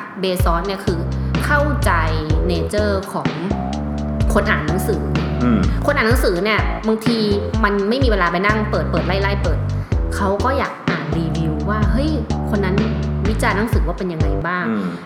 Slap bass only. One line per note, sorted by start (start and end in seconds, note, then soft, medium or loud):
0.87 1.83 C2 medium
1.83 2.18 G1 medium
2.30 2.65 E2 medium
2.78 2.96 E2 medium
3.50 3.73 C2 medium
3.73 4.58 D2 medium
4.68 5.63 D2 medium
5.63 5.98 A1 medium
6.58 6.77 A1 loud
7.31 7.47 F2 medium
8.49 9.44 C2 medium
9.44 9.79 G1 medium
9.92 10.27 E2 medium
10.39 10.57 E2 medium
11.12 11.34 C2 medium
11.34 12.20 D2 medium
12.30 13.25 D2 loud
13.25 13.60 A1 medium
14.20 14.38 G2 medium